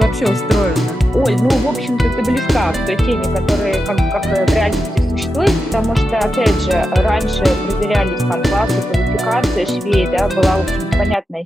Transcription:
Already playing: D3 F#3 F#4
0.01 B1 B2 B3 D4 F#4 B4 D5 B5, kick, closed hi-hat, cabasa
0.14 closed hi-hat
0.26 B2 A4, closed hi-hat, cabasa
0.39 B3 D4 F#4 D5, closed hi-hat, cabasa
0.51 B1, kick, snare, closed hi-hat, cabasa
0.64 closed hi-hat
0.76 B2 B3 D4 F#4 D5, snare, closed hi-hat, cabasa
0.88 closed hi-hat, cabasa
1.01 B1, kick, closed hi-hat, cabasa
1.13 B3 D4 F#4 D5, closed hi-hat
1.25 B2, closed hi-hat, cabasa
1.38 B3 D4 F#4 D5, closed hi-hat, cabasa
1.50 B1, kick, snare, closed hi-hat, cabasa
1.63 B3 D4 F#4 D5, closed hi-hat
1.75 B2, closed hi-hat, cabasa
1.87 closed hi-hat, cabasa
2.00 E2 E3 G3 B3 E4 G4 B4 E5, kick, closed hi-hat, cabasa
2.12 closed hi-hat
2.25 E1, closed hi-hat, cabasa
2.37 G3 E4 G4 C5 E5, closed hi-hat, cabasa
2.49 E2, kick, snare, closed hi-hat, cabasa
2.62 closed hi-hat
2.74 E1 B3 E4 G4 D5 E5, closed hi-hat, cabasa
2.87 closed hi-hat, cabasa
2.99 E2 A4, kick, closed hi-hat, cabasa
3.11 B3 E4 G4 E5, closed hi-hat
3.24 E1, closed hi-hat, cabasa
3.36 B3 E4 G4 E5, closed hi-hat, cabasa
3.49 E2, kick, snare, closed hi-hat, cabasa
3.61 B3 E4 G4 E5, closed hi-hat
3.73 E1 B4, closed hi-hat, cabasa
3.86 closed hi-hat, cabasa
3.98 E2 B3 E4 G4 A4 E5 G5, kick, closed hi-hat, cabasa
4.11 closed hi-hat
4.23 E1 E5, closed hi-hat, cabasa
4.35 B3 E4 G4 E5, closed hi-hat, cabasa
4.48 E2, kick, snare, closed hi-hat, cabasa
4.60 closed hi-hat
4.73 E1 B3 E4 G4 E5, snare, closed hi-hat, cabasa
4.85 closed hi-hat, cabasa
4.97 E2, kick, closed hi-hat, cabasa
5.10 B3 E4 G4 E5, closed hi-hat
5.22 E1, closed hi-hat, cabasa
5.35 B3 E4 G4 E5, closed hi-hat, cabasa
5.47 E2, kick, snare, closed hi-hat, cabasa
5.59 B3 E4 G4 E5, closed hi-hat
5.72 E1, closed hi-hat, cabasa
5.84 closed hi-hat, cabasa
5.96 D2 D3 F#3 A3 D4 F#4 A4 D5, kick, closed hi-hat, cabasa
6.09 closed hi-hat
6.21 D1, closed hi-hat, cabasa
6.34 A3 D4 F#4 A4 D5, closed hi-hat, cabasa
6.46 D2, kick, snare, closed hi-hat, cabasa
6.59 closed hi-hat
6.71 D1 A3 D4 F#4 C5 D5, closed hi-hat, cabasa
6.83 closed hi-hat, cabasa
6.96 D2 B4, kick, closed hi-hat, cabasa
7.08 A3 D4 F#4 D5, closed hi-hat
7.21 D1, closed hi-hat, cabasa
7.33 A3 D4 F#4 D5, closed hi-hat, cabasa
7.45 D2 A4, kick, snare, closed hi-hat, cabasa
7.58 A3 D4 F#4 D5, closed hi-hat
7.70 D1, closed hi-hat, cabasa
7.83 closed hi-hat, cabasa
7.95 B1 B3 D4 F#4 B4 D5, kick, closed hi-hat, cabasa
8.07 closed hi-hat
8.20 B2, closed hi-hat, cabasa
8.32 B3 D4 F#4 D5, closed hi-hat, cabasa
8.44 B1 D5, kick, snare, closed hi-hat, cabasa
8.57 closed hi-hat
8.69 B2 B3 D4 F#4 D5, snare, closed hi-hat, cabasa
8.82 closed hi-hat, cabasa
8.94 B1 E5, kick, closed hi-hat, cabasa
9.06 B3 D4 F#4 D5, closed hi-hat
9.19 B2 D5, closed hi-hat, cabasa
9.31 B3 D4 F#4 D5, closed hi-hat, cabasa
9.44 B1, kick, snare, closed hi-hat, cabasa
9.56 B3 D4 F#4 D5, closed hi-hat
9.69 B2, closed hi-hat, cabasa
9.81 closed hi-hat, cabasa
9.93 E2 B2 E3 G3 B3 E4 G4 B4 E5, kick, closed hi-hat, cabasa
10.06 closed hi-hat
10.18 E1, closed hi-hat, cabasa
10.31 G3 E4 G4 C5 E5, closed hi-hat, cabasa
10.43 E2, kick, snare, closed hi-hat, cabasa
10.55 closed hi-hat
10.68 E1 B3 E4 G4 D5 E5, closed hi-hat, cabasa
10.80 closed hi-hat, cabasa
10.92 E2 E5, kick, closed hi-hat, cabasa
11.05 B3 E4 G4 E5, closed hi-hat

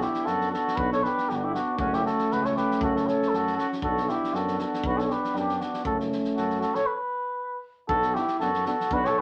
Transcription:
Already playing: B3 D4
0.01 E4 G4, snare
0.14 snare
0.25 F#2 F#4 A4, snare
0.41 snare
0.51 F#4 A4, snare
0.68 snare
0.76 B1 F#4 B4, kick
0.92 A4 C#5, snare
1.03 G4 B4, snare
1.18 snare
1.29 G1 D4 G4, snare
1.34 D4 F#4
1.44 E4 G4
1.54 D4 F#4, snare
1.78 F#1 A3 C#4 F#4, kick
1.93 E4 G4, snare
2.04 F#4 A4, snare
2.18 snare
2.30 C#2 F#4 B4, snare
2.44 A4 C#5, snare
2.56 G4 B4, snare
2.71 snare
2.81 F#1 F#4 A4, kick
2.95 F#4 A4, snare
3.07 A4 C#5, snare
3.22 snare
3.30 F#2 A4, snare
3.35 F#4
3.47 snare
3.56 F#4 A4, snare
3.72 snare
3.82 B1 B3 D4 F#4 A4, kick
3.97 snare
4.09 E4 G4, snare
4.24 snare
4.33 F#2 F#4 A4, snare
4.48 snare
4.58 F#4 A4, snare
4.74 snare
4.84 B1 F#4 B4, kick
4.97 A4 C#5, snare
5.09 G4 B4, snare
5.24 snare
5.34 F#2 D4 G4, snare
5.49 snare
5.61 D4 F#4, snare
5.74 snare
5.85 F#1 A3 C#4 F#4 A4, kick
6.00 snare
6.12 snare
6.24 snare
6.36 F#2 F#4 A4, snare
6.50 snare
6.60 F#4 A4, snare
6.74 A4 C#5, snare
6.87 B4
7.88 B1 B3 D4 F#4 A4, kick
8.02 snare
8.14 B3 D4 E4 G4, snare
8.28 snare
8.40 F#2 B3 D4 F#4 A4, snare
8.54 snare
8.66 B3 D4 F#4 A4, snare
8.80 snare
8.90 B1 B3 D4 F#4 B4, kick
9.05 A4 C#5, snare
9.15 B3 D4

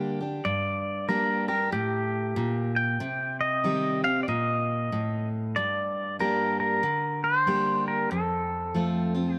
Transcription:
Already playing: D3 G3 A#3 D4 G4
0.20 D4 G4
0.45 G2 D5
1.08 G3 A#3 D4 G4 A#4
1.48 D4 G4 A#4
1.72 A2 G4
2.36 A#2
2.76 G5
3.00 C3
3.41 D#5
3.64 D#3 G3 C4 G4
4.04 C4 G4 F5
4.23 D5
4.28 A#2 D#5
4.92 A2
5.56 G2 D5
6.19 G3 A#3 D4 G4 A#4
6.60 A#4
6.83 D3
7.24 C5
7.47 G3 A#3 D4 G4
7.88 A#4
8.11 F2 A4
8.74 F3 A3 C4 F4
9.14 C4 F4
9.35 G4

